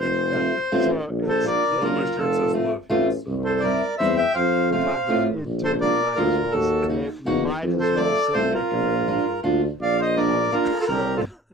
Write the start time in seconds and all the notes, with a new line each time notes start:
0.00 F1 C5
0.35 A3 C4 F4
0.72 A1 A3 C4 F4
1.09 A#1
1.28 A4 C5
1.44 A#3 D4 F4 A#4 D5
1.81 F#1 A#3 D4 F4 A#4
2.17 F1 F4 A4
2.54 A3 C4 F4
2.90 A1 A3 C4 F4
3.27 C2
3.45 A4 C5
3.60 G3 A#4 D5
3.65 C4 E4
3.98 E2 G3 C4 E4 C5 E5
4.17 E5 G5
4.34 F2 C5 F5
4.72 A3 C4 F4 C5 F5
5.08 A2 A3 C4 F4
5.44 A#1
5.64 A4 C5
5.81 A#3 D4 F4 A#4 D5
6.15 D2 A#3 D4 F4 A#4
6.51 D#2 F#4 A4
6.89 A#3 D#4 F#4
7.26 E2 A#3 D#4 F#4
7.62 F2
7.80 A4 C5
7.96 A3 C4 F4 A4 D5
8.34 C2 A3 C4 F4 A4 C5
8.54 F4 A#4
8.71 A#1
9.08 A#3 D4 F4
9.44 D2 A#3 D4 F4
9.80 A#1 D5 F5
10.00 C5 D#5
10.16 A#3 D4 F4 A#4 D5
10.52 A#3 D4 F4 A#4
10.80 F4 A4
10.88 C2 G4 A#4
11.16 F4 A4